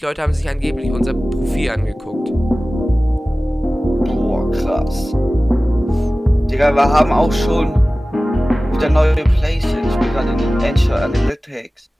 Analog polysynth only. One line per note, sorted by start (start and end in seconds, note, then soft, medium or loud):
0.83 1.34 G3 medium
0.83 1.34 A#3 medium
0.83 1.34 C4 medium
0.83 1.35 D#4 medium
0.83 1.35 F4 loud
1.38 1.63 G3 medium
1.38 1.63 A#3 medium
1.38 1.63 C4 medium
1.38 1.64 D#4 medium
1.38 1.64 F4 medium
2.12 2.66 G3 medium
2.12 2.66 A#3 medium
2.12 2.66 C4 medium
2.12 2.66 D#4 medium
2.12 2.67 F4 medium
2.70 2.85 G3 medium
2.70 2.85 A#3 medium
2.70 2.85 C4 medium
2.70 2.85 D#4 medium
2.70 2.85 F4 loud
3.83 4.34 G3 medium
3.83 4.34 A#3 medium
3.83 4.35 C4 medium
3.83 4.35 D#4 medium
3.83 4.35 F4 loud
4.37 5.86 G3 medium
4.37 5.86 A#3 medium
4.37 5.86 C4 medium
4.37 5.87 D#4 medium
4.37 5.87 F4 medium
6.82 7.34 G#3 loud
6.82 7.34 A#3 medium
6.82 7.34 C4 medium
6.82 7.34 D#4 medium
6.82 7.34 F4 loud
7.38 7.63 G#3 medium
7.38 7.63 A#3 medium
7.38 7.63 C4 medium
7.38 7.63 D#4 medium
7.38 7.64 F4 medium
8.12 8.66 G#3 medium
8.12 8.66 A#3 medium
8.12 8.66 C4 medium
8.12 8.66 D#4 medium
8.12 8.66 F4 medium
8.70 8.84 G#3 medium
8.70 8.85 A#3 medium
8.70 8.85 C4 medium
8.70 8.85 D#4 medium
8.70 8.85 F4 loud
9.83 10.34 G#3 medium
9.83 10.34 A#3 medium
9.83 10.34 C4 medium
9.83 10.34 D#4 medium
9.83 10.35 F4 loud
10.37 11.30 G#3 medium
10.37 11.30 A#3 medium
10.37 11.30 C4 medium
10.37 11.30 D#4 medium
10.37 11.30 F4 medium